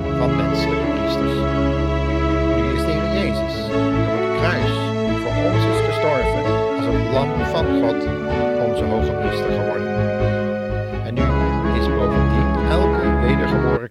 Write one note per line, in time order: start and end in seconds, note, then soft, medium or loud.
0.00 3.62 C#3 soft
0.00 3.64 E3 soft
0.00 3.66 C#4 soft
0.00 3.60 E4 soft
0.00 3.53 E5 medium
0.00 3.65 E5 soft
0.04 3.65 C#2 medium
0.04 3.53 E4 medium
0.04 0.12 E4 medium
0.04 3.65 E4 soft
0.04 0.94 G#4 soft
0.04 3.66 C#5 soft
0.04 0.96 E5 soft
0.27 0.50 G#4 medium
0.51 0.84 A4 medium
0.84 0.96 D4 medium
0.95 1.19 E4 medium
0.95 1.40 G#4 medium
0.95 1.42 E5 soft
1.19 1.40 C#4 medium
1.41 1.75 C#4 medium
1.41 1.86 G#4 soft
1.41 1.88 E5 soft
1.76 1.88 D4 soft
1.87 3.21 E4 medium
1.87 3.38 G#4 medium
1.87 3.40 E5 medium
3.52 7.31 A2 medium
3.57 7.23 A3 soft
3.61 7.35 E4 soft
3.69 3.78 A1 medium
3.69 3.92 C#4 medium
3.69 4.57 A4 medium
3.69 3.91 A4 soft
3.69 7.34 A4 medium
3.69 3.91 C#5 medium
3.69 4.57 E5 medium
3.69 7.34 E5 medium
3.92 4.00 A1 soft
3.92 4.16 E4 medium
3.92 4.01 A4 soft
3.92 4.02 A4 soft
4.17 4.50 F#4 medium
4.38 4.46 A1 soft
4.38 4.46 A4 soft
4.38 4.47 A4 soft
4.52 4.62 B3 medium
4.61 4.69 A1 medium
4.61 4.85 C#4 medium
4.61 4.82 A4 medium
4.61 5.06 A4 medium
4.61 4.82 C#5 medium
4.61 5.07 E5 soft
4.86 5.08 A3 medium
5.06 5.15 A1 soft
5.06 5.14 E4 soft
5.06 5.31 E4 medium
5.06 5.52 A4 soft
5.06 5.15 A4 soft
5.10 5.53 E5 medium
5.29 5.37 A1 soft
5.29 5.53 D4 medium
5.29 5.38 A4 soft
5.29 5.39 A4 medium
5.52 5.60 A1 medium
5.52 5.76 E4 medium
5.52 5.98 A4 soft
5.52 5.74 A4 medium
5.52 5.75 C#5 soft
5.52 5.99 E5 soft
5.76 5.84 A1 soft
5.76 5.99 G#4 medium
5.76 5.84 A4 soft
5.76 5.85 A4 soft
5.98 6.44 A4 soft
5.98 6.34 A4 medium
5.98 6.45 E5 soft
6.21 6.29 A1 soft
6.21 6.31 A4 soft
6.21 6.32 A4 soft
6.35 6.39 D4 medium
6.45 6.53 A1 medium
6.45 6.54 E4 medium
6.45 6.66 A4 soft
6.45 6.91 A4 soft
6.45 6.67 C#5 medium
6.45 6.91 E5 soft
6.68 6.91 C#4 medium
6.90 6.98 A1 soft
6.90 6.99 E4 soft
6.90 7.15 E4 medium
6.90 7.00 A4 soft
6.90 7.37 A4 soft
6.90 7.38 E5 soft
7.13 7.21 A1 soft
7.13 7.38 B3 medium
7.13 7.21 A4 soft
7.13 7.23 A4 soft
7.20 9.19 D3 soft
7.24 9.21 A3 soft
7.28 9.23 D4 soft
7.33 7.45 D2 medium
7.33 9.20 F#4 soft
7.37 7.61 A3 medium
7.37 7.60 F#4 soft
7.37 10.94 F#4 medium
7.37 7.59 A4 medium
7.37 7.83 A4 soft
7.37 9.26 D5 soft
7.37 9.23 D5 medium
7.37 7.83 F#5 soft
7.60 7.68 D2 soft
7.60 7.84 C#4 medium
7.60 7.69 F#4 soft
7.60 7.70 F#4 soft
7.84 8.19 D4 medium
7.84 8.77 A4 soft
7.84 8.77 F#5 soft
8.07 8.15 D2 soft
8.07 8.15 F#4 soft
8.07 8.16 F#4 soft
8.20 8.24 A3 soft
8.30 8.38 D2 soft
8.30 8.77 B3 medium
8.30 8.53 F#4 soft
8.30 8.52 A4 medium
8.77 8.86 D2 soft
8.77 9.25 A3 medium
8.77 8.86 D4 soft
8.77 8.85 F#4 soft
8.77 9.28 A4 soft
8.77 9.25 F#5 soft
9.00 9.08 D2 soft
9.00 9.09 F#4 soft
9.00 9.11 F#4 soft
9.07 11.10 G#2 soft
9.12 11.13 C4 soft
9.16 11.15 D#4 soft
9.21 9.33 G#1 soft
9.21 10.93 G#3 soft
9.21 11.17 F#4 soft
9.21 9.48 F#4 soft
9.21 9.48 C5 soft
9.25 10.90 C5 soft
9.25 10.94 C5 soft
9.25 10.94 D#5 soft
9.25 10.90 F#5 soft
9.49 9.57 G#1 soft
9.49 9.57 F#4 soft
9.49 9.58 G#4 soft
9.96 10.04 G#1 soft
9.96 10.05 F#4 soft
9.96 10.07 G#4 soft
10.20 10.28 G#1 soft
10.20 10.44 F#4 soft
10.20 10.44 C5 soft
10.70 10.78 G#1 soft
10.70 10.78 F#4 soft
10.70 10.79 F#4 soft
10.93 11.01 G#1 soft
10.93 11.02 F#4 soft
10.93 11.02 G#4 soft
11.16 11.59 C#2 medium
11.16 11.59 C#2 soft
11.16 13.04 C#3 medium
11.16 11.84 C#3 medium
11.16 13.78 E3 medium
11.16 11.26 E3 soft
11.16 11.26 G#3 soft
11.16 11.26 C#4 soft
11.16 13.78 E4 medium
11.16 11.27 E4 soft
11.16 13.78 G#4 soft
11.16 11.29 C#5 medium
11.16 11.32 E5 medium
11.29 11.64 G#4 medium
11.29 11.66 B4 medium
11.41 11.50 E3 soft
11.41 11.49 G#3 soft
11.41 11.49 C#4 soft
11.41 12.34 C#4 soft
11.41 11.49 E4 soft
11.63 12.06 C#2 medium
11.63 11.73 E3 soft
11.63 11.73 G#3 soft
11.63 11.72 C#4 soft
11.63 11.71 E4 soft
11.63 12.57 G#4 soft
11.63 11.99 G#4 soft
11.63 12.00 C#5 medium
11.86 11.97 E3 soft
11.86 11.96 G#3 soft
11.86 11.95 C#4 soft
11.86 11.94 E4 soft
11.86 12.81 E5 soft
12.00 12.12 B4 medium
12.00 12.13 D#5 medium
12.11 12.53 C#2 medium
12.11 12.53 C#2 soft
12.11 12.21 E3 soft
12.11 13.78 G#3 soft
12.11 12.21 G#3 soft
12.11 12.20 C#4 soft
12.11 12.20 E4 soft
12.11 12.56 G#4 medium
12.11 12.58 C#5 medium
12.34 12.44 E3 soft
12.34 12.44 G#3 soft
12.34 12.42 C#4 soft
12.34 13.27 C#4 soft
12.34 12.43 E4 soft
12.57 12.99 C#2 medium
12.57 12.99 C#2 soft
12.57 12.67 E3 soft
12.57 12.68 G#3 soft
12.57 12.66 C#4 soft
12.57 12.66 E4 soft
12.57 12.92 G#4 medium
12.57 13.51 G#4 soft
12.57 12.95 B4 medium
12.80 12.90 E3 soft
12.80 12.89 G#3 soft
12.80 12.89 C#4 soft
12.80 12.88 E4 soft
12.80 13.73 E5 soft
12.92 13.04 F#4 soft
12.92 13.05 A#4 medium
13.03 13.45 C#2 medium
13.03 13.78 C#3 soft
13.03 13.13 E3 soft
13.03 13.13 G#3 soft
13.03 13.11 C#4 soft
13.03 13.11 E4 soft
13.03 13.09 E4 medium
13.03 13.15 G#4 medium
13.15 13.50 E4 soft
13.15 13.53 G#4 medium
13.27 13.35 E3 soft
13.27 13.35 G#3 soft
13.27 13.35 C#4 soft
13.27 13.78 C#4 soft
13.27 13.36 E4 soft
13.50 13.78 C#2 medium
13.50 13.59 E3 soft
13.50 13.59 G#3 soft
13.50 13.58 C#4 soft
13.50 13.59 E4 soft
13.50 13.78 F#4 medium
13.50 13.78 G#4 soft
13.50 13.78 A#4 medium
13.72 13.78 E3 soft
13.72 13.78 G#3 soft
13.72 13.78 C#4 soft
13.72 13.78 E4 soft
13.72 13.78 E5 soft